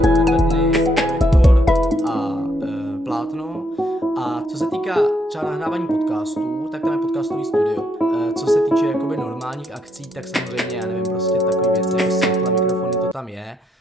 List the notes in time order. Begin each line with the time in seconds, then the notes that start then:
Already playing: E3 E4 G#4 B4
0.04 E1 G#5, closed hi-hat
0.15 closed hi-hat
0.27 F#5 G#5, closed hi-hat
0.39 E1, closed hi-hat
0.50 E5, closed hi-hat
0.74 clap, open hi-hat
0.86 F#5, closed hi-hat
0.97 G#5, clap, closed hi-hat
1.09 closed hi-hat
1.21 E1 E5, closed hi-hat
1.33 kick, closed hi-hat
1.44 C#5, kick, closed hi-hat
1.67 E1 B4 E5, closed hi-hat
1.75 closed hi-hat
1.83 closed hi-hat
1.91 D#4, closed hi-hat
1.99 closed hi-hat
2.07 closed hi-hat
2.15 C#4
2.62 C#4
3.08 D#4
3.55 E4
3.78 F#4
4.02 E4
4.25 D#4
4.61 E4
4.72 F#4
4.96 G#4
5.42 F#4
5.66 E4
5.89 D#4
6.36 D#4
6.83 E4
7.30 F#4
7.54 G#4
7.77 F#4
8.01 E4
8.36 F#4
8.47 G#4
8.71 E4
8.94 C#4
9.18 B3
9.41 F#3 F#4 A4 C#5, closed hi-hat
9.53 closed hi-hat
9.65 closed hi-hat
9.76 closed hi-hat
9.88 closed hi-hat
9.96 closed hi-hat
10.04 closed hi-hat
10.11 closed hi-hat
10.23 closed hi-hat
10.35 clap, closed hi-hat
10.47 closed hi-hat
10.58 clap, closed hi-hat
10.70 closed hi-hat
10.82 closed hi-hat
11.05 closed hi-hat
11.29 closed hi-hat
11.40 closed hi-hat
11.52 closed hi-hat
11.64 closed hi-hat
11.75 closed hi-hat
11.83 closed hi-hat
11.91 closed hi-hat
11.99 clap, open hi-hat
12.11 closed hi-hat
12.22 clap, closed hi-hat
12.34 closed hi-hat
12.46 closed hi-hat
12.58 closed hi-hat
12.69 closed hi-hat
12.93 closed hi-hat